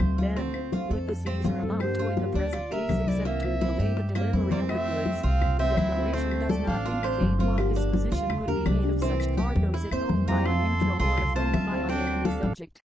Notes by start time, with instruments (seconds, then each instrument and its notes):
Already playing: cuban tres C5
0.00 upright bass D2, nylon-string guitar C3 A3 C4 F4, high bongo, low bongo, high conga, claves
0.18 cuban tres F4, high bongo, high conga
0.36 nylon-string guitar D3 A3 C4 F4, cuban tres C4, high bongo, high conga
0.54 nylon-string guitar A3 C4 F4, high conga, claves
0.72 nylon-string guitar D3 A3 C4 F4, cuban tres F4, high bongo, high conga
0.90 upright bass F2, nylon-string guitar A3 C4 F4, cuban tres A4, high bongo, high conga
1.09 muted nylon-string guitar stroke, high bongo, high conga
1.26 nylon-string guitar A3 C4 F4, cuban tres C4, high bongo, high conga, claves
1.44 upright bass G2, nylon-string guitar D3 A3 C4 F4, cuban tres F4, high bongo, low bongo, high conga
1.62 clarinet A4, high bongo, high conga
1.80 nylon-string guitar D3 F3 A#3 D4 G4, clarinet C5, high bongo, high conga, claves
1.98 nylon-string guitar A#3 D4 G4, cuban tres F4, high conga
2.17 nylon-string guitar D3 F3 A#3 D4 G4, high bongo, high conga
2.34 upright bass D2, nylon-string guitar A#3 D4 G4, cuban tres D4, clarinet D5, high bongo, high conga
2.53 cuban tres F4, muted nylon-string guitar stroke, high bongo, high conga, claves
2.70 nylon-string guitar A#3 D4 G4, cuban tres A#4, clarinet E5, high bongo, high conga
2.89 upright bass C2, nylon-string guitar D3 F3 A#3 D4 G4, high bongo, low bongo, high conga, claves
3.07 cuban tres E4, clarinet D5, high bongo, high conga
3.25 nylon-string guitar C3 E3 A#3 C4 E4, cuban tres A#3, clarinet E5, high bongo
3.43 nylon-string guitar A#3 C4 E4, high conga, claves
3.60 nylon-string guitar C3 E3 A#3 C4 E4, cuban tres E4, high bongo, high conga
3.79 upright bass G2, nylon-string guitar A#3 C4 E4, cuban tres G4, high bongo, high conga
3.97 muted nylon-string guitar stroke, high bongo, high conga
4.15 cuban tres A#3, nylon-string guitar A#3 C4 E4, high bongo, high conga, claves
4.33 upright bass F2, nylon-string guitar C3 E3 A#3 C4 E4, cuban tres E4, high conga
4.51 trumpet A#3, cuban tres C4, clarinet D5, low bongo, high conga
4.69 nylon-string guitar C3 A3 C4 F4, trumpet C4, clarinet E5, high bongo, high conga, claves
4.88 high conga
5.06 nylon-string guitar A3 C4 F4, high bongo, high conga
5.23 upright bass C2, trumpet C4, cuban tres F4, clarinet F5, high bongo, high conga
5.41 muted nylon-string guitar stroke, high bongo, high conga, low conga, claves
5.59 nylon-string guitar E3 A3 C4 F4, trumpet C4, cuban tres C5, clarinet E5, high bongo, high conga
5.77 upright bass D2, nylon-string guitar E3 A3 C4 F4, cuban tres E4, high bongo, low bongo, high conga, claves
5.95 nylon-string guitar E3 A3 C4 F4, high bongo
6.13 nylon-string guitar D3 A3 C4 F4, trumpet A3, cuban tres C4, clarinet C5, high bongo, high conga
6.31 high conga, claves
6.49 nylon-string guitar D3 A3 C4 F4, trumpet A3, cuban tres A4, clarinet D5, high bongo, high conga
6.67 upright bass A1, trumpet D4, clarinet F5, high bongo, high conga
6.85 cuban tres F4, muted nylon-string guitar stroke, high bongo, high conga
7.03 nylon-string guitar A3 C4 F4, cuban tres C5, high bongo, high conga, claves
7.21 upright bass G1, nylon-string guitar D3 A3 C4 F4, high bongo, low bongo, high conga
7.39 nylon-string guitar A3 C4 F4, cuban tres F4, high bongo, high conga
7.57 nylon-string guitar D3 F3 A#3 D4 G4, high bongo, claves
7.75 cuban tres D4, high conga
7.93 nylon-string guitar F3 A#3 D4 G4, high bongo, high conga
8.11 upright bass D2, cuban tres F4, high bongo, high conga
8.29 muted nylon-string guitar stroke, high bongo, high conga, low conga, claves
8.47 nylon-string guitar F3 A#3 D4 G4, cuban tres A#4, high bongo, high conga, low conga
8.65 upright bass C2, nylon-string guitar F3 A#3 D4 G4, cuban tres D4, high bongo, low bongo, high conga, claves
8.83 nylon-string guitar F3 A#3 D4 G4, high bongo, high conga
9.01 nylon-string guitar C3 E3 A#3 C4 E4, cuban tres C4, high bongo, high conga
9.19 high conga, claves
9.37 nylon-string guitar E3 A#3 C4 E4, cuban tres G4, high bongo, high conga
9.55 upright bass E2, high bongo, high conga
9.74 cuban tres E4, muted nylon-string guitar stroke, high bongo, high conga
9.91 upright bass E2, nylon-string guitar E3 A#3 C4 E4, cuban tres C5, high bongo, high conga, claves
10.09 upright bass F2, nylon-string guitar E3 A#3 C4 E4, high bongo, low bongo, high conga
10.27 nylon-string guitar E3 A#3 C4 E4, cuban tres F4, trumpet G4, clarinet A#5, high bongo, high conga
10.46 nylon-string guitar C3 A3 C4 F4, trumpet A4, clarinet C6, high bongo, claves
10.64 high conga
10.81 nylon-string guitar A3 C4 F4, high bongo, high conga
10.99 upright bass C2, cuban tres F4, trumpet A4, clarinet C6, high bongo, high conga
11.17 muted nylon-string guitar stroke, high bongo, high conga, low conga, claves
11.35 nylon-string guitar E3 A3 C4 F4, trumpet F4, cuban tres C5, clarinet A5, high bongo, high conga
11.53 upright bass D2, nylon-string guitar E3 A3 C4 F4, cuban tres E5, high bongo, low bongo, high conga, claves
11.71 nylon-string guitar E3 A3 C4 F4, high bongo, high conga
11.88 nylon-string guitar D3 A3 C4 F4, cuban tres C4, trumpet D4, clarinet G5, high bongo, high conga
12.07 high conga, claves
12.24 nylon-string guitar D3 A3 C4 F4, trumpet D4, cuban tres A4, clarinet F5, high bongo, high conga
12.43 upright bass A1, high bongo, high conga